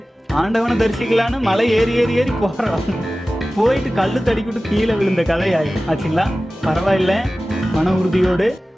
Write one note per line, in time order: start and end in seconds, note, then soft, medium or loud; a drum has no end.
0.29 0.40 C2 loud
0.29 0.46 B3 medium
0.29 0.42 E4 medium
0.29 0.40 G4 medium
0.29 kick loud
0.29 closed hi-hat medium
0.42 muted clean electric guitar stroke soft
0.54 muted clean electric guitar stroke soft
0.54 open hi-hat medium
0.68 0.77 E2 medium
0.68 0.79 B3 medium
0.68 0.79 E4 medium
0.68 0.79 G4 medium
0.79 muted clean electric guitar stroke soft
0.79 kick loud
0.79 snare loud
0.79 closed hi-hat medium
0.92 1.02 C2 medium
0.92 1.03 B3 medium
0.92 1.04 E4 medium
0.92 1.05 G4 medium
1.03 1.23 C3 loud
1.03 1.18 B3 medium
1.03 1.16 E4 medium
1.03 1.15 G4 medium
1.03 open hi-hat medium
1.16 muted clean electric guitar stroke soft
1.27 muted clean electric guitar stroke soft
1.27 kick loud
1.27 closed hi-hat medium
1.41 1.52 A2 medium
1.41 1.52 B3 soft
1.41 1.53 E4 medium
1.41 1.53 G4 medium
1.53 1.70 B3 medium
1.53 1.66 E4 medium
1.53 1.66 G4 loud
1.53 open hi-hat medium
1.67 1.76 G2 medium
1.67 muted clean electric guitar stroke soft
1.78 1.98 C2 medium
1.78 muted clean electric guitar stroke soft
1.78 kick loud
1.78 snare loud
1.78 closed hi-hat medium
1.91 2.01 B3 soft
1.91 2.02 E4 medium
1.91 2.03 A4 medium
2.02 2.23 G1 medium
2.02 2.20 B3 medium
2.02 2.17 E4 medium
2.02 2.16 G4 medium
2.02 open hi-hat medium
2.17 muted clean electric guitar stroke soft
2.28 2.38 F1 loud
2.28 2.45 C4 medium
2.28 2.41 E4 medium
2.28 2.40 A4 medium
2.28 kick loud
2.28 closed hi-hat medium
2.42 muted clean electric guitar stroke soft
2.53 muted clean electric guitar stroke soft
2.53 open hi-hat medium
2.66 2.75 A1 loud
2.66 2.78 C4 medium
2.66 2.79 E4 medium
2.66 2.78 A4 medium
2.77 muted clean electric guitar stroke soft
2.77 kick loud
2.77 snare loud
2.77 closed hi-hat medium
2.91 3.00 F1 loud
2.91 3.01 C4 medium
2.91 3.02 E4 medium
2.91 3.03 A4 medium
3.01 3.22 F2 loud
3.01 3.16 C4 medium
3.01 3.16 E4 medium
3.01 3.14 A4 medium
3.01 open hi-hat medium
3.15 muted clean electric guitar stroke soft
3.27 3.44 C4 medium
3.27 3.41 E4 medium
3.27 3.40 A4 medium
3.27 kick loud
3.27 closed hi-hat medium
3.41 3.50 D2 medium
3.41 muted clean electric guitar stroke soft
3.41 snare soft
3.51 muted clean electric guitar stroke soft
3.51 open hi-hat medium
3.65 3.75 C2 medium
3.65 3.77 C4 medium
3.65 3.77 E4 medium
3.65 3.77 A4 medium
3.76 3.96 F1 medium
3.76 muted clean electric guitar stroke soft
3.76 kick loud
3.76 snare medium
3.76 closed hi-hat medium
3.90 4.02 C4 medium
3.90 4.03 E4 medium
3.90 4.04 B4 medium
4.01 4.21 B1 medium
4.01 4.16 C4 medium
4.01 4.16 E4 medium
4.01 open hi-hat medium
4.05 4.15 A4 medium
4.17 muted clean electric guitar stroke soft
4.26 4.37 C2 loud
4.26 4.43 G3 medium
4.26 4.39 B3 medium
4.26 4.39 E4 medium
4.26 kick loud
4.26 closed hi-hat medium
4.40 muted clean electric guitar stroke soft
4.51 muted clean electric guitar stroke soft
4.51 open hi-hat medium
4.63 4.74 E2 medium
4.63 4.75 G3 medium
4.63 4.75 B3 medium
4.63 4.76 E4 medium
4.76 muted clean electric guitar stroke soft
4.76 kick loud
4.76 snare loud
4.76 closed hi-hat medium
4.88 4.99 C2 medium
4.88 4.99 G3 medium
4.88 5.00 B3 medium
4.88 5.01 E4 medium
5.00 5.20 C3 loud
5.00 5.14 G3 medium
5.00 5.13 B3 medium
5.00 5.12 E4 medium
5.00 open hi-hat medium
5.13 muted clean electric guitar stroke soft
5.25 muted clean electric guitar stroke soft
5.25 kick loud
5.25 closed hi-hat medium
5.38 5.48 A2 medium
5.38 5.49 G3 medium
5.38 5.49 B3 medium
5.38 5.50 E4 medium
5.38 snare soft
5.50 5.67 G3 medium
5.50 5.63 B3 medium
5.50 5.62 E4 medium
5.50 open hi-hat medium
5.63 5.74 G2 medium
5.63 muted clean electric guitar stroke soft
5.75 5.95 C2 loud
5.75 muted clean electric guitar stroke soft
5.75 kick loud
5.75 snare medium
5.75 closed hi-hat medium
5.88 5.98 G3 medium
5.88 5.99 B3 medium
5.88 6.00 G4 medium
5.99 6.20 G1 medium
5.99 6.13 G3 medium
5.99 6.13 B3 medium
5.99 6.11 E4 medium
5.99 open hi-hat medium
6.12 muted clean electric guitar stroke soft
6.24 6.36 F1 loud
6.24 6.41 A3 medium
6.24 6.37 C4 medium
6.24 6.36 E4 medium
6.24 kick loud
6.24 closed hi-hat medium
6.37 muted clean electric guitar stroke soft
6.50 muted clean electric guitar stroke soft
6.50 open hi-hat medium
6.61 6.72 A1 medium
6.61 6.72 A3 soft
6.61 6.72 C4 medium
6.61 6.73 E4 medium
6.73 muted clean electric guitar stroke soft
6.73 kick loud
6.73 snare loud
6.73 closed hi-hat medium
6.87 6.97 F1 medium
6.87 6.96 A3 medium
6.87 6.97 C4 medium
6.87 6.98 E4 medium
6.97 7.19 F2 loud
6.97 7.12 A3 medium
6.97 7.12 C4 medium
6.97 7.11 E4 medium
6.97 open hi-hat medium
7.12 muted clean electric guitar stroke soft
7.24 7.35 F2 medium
7.24 muted clean electric guitar stroke soft
7.24 kick loud
7.24 closed hi-hat medium
7.36 7.47 A3 medium
7.36 7.48 C4 medium
7.36 7.48 E4 medium
7.36 snare soft
7.48 7.60 F2 medium
7.48 7.65 A3 medium
7.48 7.62 C4 medium
7.48 7.61 E4 medium
7.48 open hi-hat medium
7.62 7.71 A1 medium
7.62 muted clean electric guitar stroke medium
7.74 7.85 F1 medium
7.74 muted clean electric guitar stroke soft
7.74 kick medium
7.74 snare loud
7.74 closed hi-hat medium
7.87 7.97 G1 medium
7.87 7.97 A3 medium
7.87 7.98 C4 medium
7.87 8.00 F4 medium
7.97 8.12 A3 medium
7.97 8.12 C4 medium
7.97 8.11 E4 medium
7.97 open hi-hat medium
8.12 8.21 A1 medium
8.12 muted clean electric guitar stroke soft
8.23 8.34 C2 loud
8.23 8.41 G3 medium
8.23 8.38 B3 medium
8.23 8.37 E4 medium
8.23 kick loud
8.23 closed hi-hat medium
8.38 muted clean electric guitar stroke soft
8.49 muted clean electric guitar stroke soft
8.49 open hi-hat medium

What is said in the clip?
ஆண்டவனை தரிசிக்கலான்னு மலை ஏறி ஏறி ஏறி போகிறோம் போயிட்டு கல் தடிக்கிட்டு கீழே விழுந்த கதை ஆயிரும். ஆச்சுங்களா? பரவாயில்ல. மன உறுதியோடு